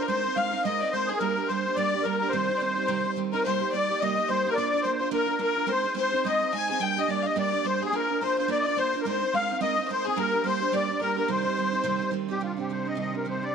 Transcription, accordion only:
0.07 0.37 C5 medium
0.36 0.65 F5 medium
0.65 0.93 D#5 medium
0.92 1.09 C5 medium
1.07 1.19 G#4 medium
1.18 1.48 A#4 medium
1.47 1.77 C5 medium
1.75 2.05 D5 medium
2.02 2.17 A#4 medium
2.18 2.32 A#4 medium
2.29 3.11 C5 medium
3.33 3.44 A#4 medium
3.46 3.74 C5 medium
3.76 4.03 D5 medium
4.01 4.30 D#5 medium
4.30 4.50 C5 loud
4.52 4.57 A#4 medium
4.52 4.85 D5 loud
4.82 5.09 C5 medium
5.13 5.41 A#4 medium
5.43 5.71 A#4 medium
5.71 5.96 C5 loud
6.01 6.27 C5 loud
6.28 6.55 D#5 loud
6.57 6.84 G#5 loud
6.83 6.98 G5 loud
7.00 7.10 D#5 loud
7.10 7.26 D5 medium
7.26 7.38 D#5 medium
7.39 7.67 D5 medium
7.68 7.83 C5 medium
7.85 7.95 G#4 medium
7.96 8.23 A#4 medium
8.25 8.37 C5 medium
8.38 8.50 C5 medium
8.52 8.79 D5 loud
8.79 9.00 C5 medium
9.01 9.06 A#4 medium
9.08 9.35 C5 medium
9.35 9.52 F5 loud
9.53 9.60 F5 medium
9.62 9.90 D#5 loud
9.91 10.07 C5 medium
10.08 10.19 G#4 medium
10.19 10.47 A#4 medium
10.48 10.75 C5 medium
10.75 11.00 D5 medium
11.02 11.17 A#4 medium
11.19 11.30 A#4 medium
11.31 12.10 C5 medium
12.31 12.43 G4 medium
12.43 12.57 F4 medium
12.60 12.71 G4 medium
12.72 12.88 C5 medium
12.88 12.98 D#5 medium
13.00 13.15 D#5 medium
13.17 13.27 A#4 medium
13.29 13.44 C5 medium
13.44 13.55 D5 medium

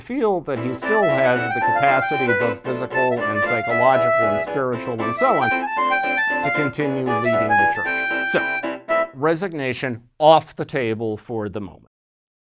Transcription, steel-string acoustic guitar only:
0.55 0.74 E3 medium
0.55 0.74 G3 medium
0.55 0.75 C4 medium
0.55 0.75 E4 medium
0.55 0.75 A4 medium
0.82 0.92 E3 medium
0.82 0.93 G3 medium
0.82 0.93 C4 medium
0.82 0.93 E4 medium
0.82 0.93 A4 medium
1.08 1.27 E3 medium
1.08 1.27 G3 medium
1.08 1.27 C4 medium
1.08 1.27 E4 medium
1.08 1.28 A4 medium
1.35 1.45 E3 medium
1.35 1.45 G3 medium
1.35 1.45 C4 medium
1.35 1.45 E4 medium
1.35 1.45 A4 medium
1.61 1.79 D3 medium
1.61 1.79 F3 medium
1.61 1.79 C4 medium
1.61 1.80 D4 medium
1.61 1.80 A4 medium
1.86 1.97 D3 medium
1.86 1.97 F3 medium
1.86 1.97 C4 medium
1.86 1.97 D4 medium
1.86 1.98 A4 medium
2.13 2.31 D3 medium
2.13 2.31 F3 medium
2.13 2.31 C4 medium
2.13 2.32 D4 medium
2.13 2.32 A4 medium
2.40 2.49 D3 medium
2.40 2.50 F3 medium
2.40 2.50 C4 medium
2.40 2.50 D4 medium
2.40 2.50 A4 medium
2.65 2.83 B2 medium
2.65 2.83 F3 medium
2.65 2.83 A3 medium
2.65 2.83 D4 medium
2.65 2.84 A4 medium
2.90 3.01 B2 medium
2.90 3.01 F3 medium
2.90 3.01 A3 medium
2.90 3.01 D4 medium
2.90 3.02 A4 medium
3.16 3.35 B2 medium
3.16 3.35 F3 medium
3.16 3.35 A3 medium
3.16 3.35 D4 medium
3.16 3.35 A4 medium
3.42 3.52 B2 medium
3.42 3.52 F3 medium
3.42 3.53 A3 medium
3.42 3.53 D4 medium
3.42 3.53 A4 medium
3.69 3.87 E3 medium
3.69 3.87 B3 medium
3.69 3.87 D4 medium
3.69 3.87 G#4 medium
3.94 4.05 E3 medium
3.94 4.05 B3 medium
3.94 4.05 D4 medium
3.94 4.05 G#4 medium
4.20 4.38 E3 medium
4.20 4.39 B3 medium
4.20 4.39 D4 medium
4.20 4.39 G#4 medium
4.46 4.56 E3 medium
4.46 4.56 B3 medium
4.46 4.57 D4 medium
4.46 4.57 G#4 loud
4.73 4.90 F3 medium
4.73 4.91 C4 medium
4.73 4.91 E4 medium
4.73 4.91 A4 medium
4.98 5.08 F3 medium
4.98 5.09 C4 medium
4.98 5.09 E4 medium
4.98 5.09 A4 medium
5.25 5.42 F3 medium
5.25 5.43 C4 medium
5.25 5.43 E4 medium
5.25 5.43 A4 medium
5.51 5.60 F3 medium
5.51 5.61 C4 medium
5.51 5.61 E4 medium
5.51 5.61 A4 medium
5.76 5.94 D3 medium
5.76 5.94 F3 medium
5.76 5.95 C4 medium
5.76 5.95 D4 medium
5.76 5.95 A4 medium
6.03 6.13 D3 medium
6.03 6.13 F3 medium
6.03 6.13 C4 medium
6.03 6.13 D4 medium
6.03 6.13 A4 medium
6.29 6.47 D3 medium
6.29 6.47 F3 medium
6.29 6.47 C4 medium
6.29 6.47 D4 medium
6.29 6.48 A4 medium
6.54 6.64 D3 medium
6.54 6.64 F3 medium
6.54 6.64 C4 medium
6.54 6.64 D4 medium
6.54 6.65 A4 medium
6.80 6.98 E3 medium
6.80 6.98 B3 medium
6.80 6.98 D4 medium
6.80 6.99 G#4 medium
7.06 7.16 E3 medium
7.06 7.16 B3 medium
7.06 7.16 D4 medium
7.06 7.17 G#4 medium
7.33 7.51 E3 medium
7.33 7.51 B3 medium
7.33 7.51 D4 medium
7.33 7.51 G#4 medium
7.57 7.68 E3 medium
7.57 7.68 B3 medium
7.57 7.68 D4 medium
7.57 7.69 G#4 medium
7.84 8.02 E3 medium
7.84 8.02 G3 medium
7.84 8.03 C4 medium
7.84 8.03 E4 medium
7.84 8.03 A4 medium
8.10 8.20 E3 medium
8.10 8.20 G3 medium
8.10 8.20 C4 medium
8.10 8.21 E4 medium
8.10 8.21 A4 medium
8.36 8.54 E3 medium
8.36 8.54 G3 medium
8.36 8.54 C4 medium
8.36 8.55 E4 medium
8.36 8.55 A4 medium
8.63 8.73 E3 medium
8.63 8.73 G3 medium
8.63 8.73 C4 medium
8.63 8.73 E4 medium
8.63 8.73 A4 medium
8.88 9.00 A2 medium
8.88 9.00 E3 medium
8.88 9.00 G3 medium
8.88 9.01 C4 medium
8.88 9.01 E4 medium
8.88 9.01 A4 medium

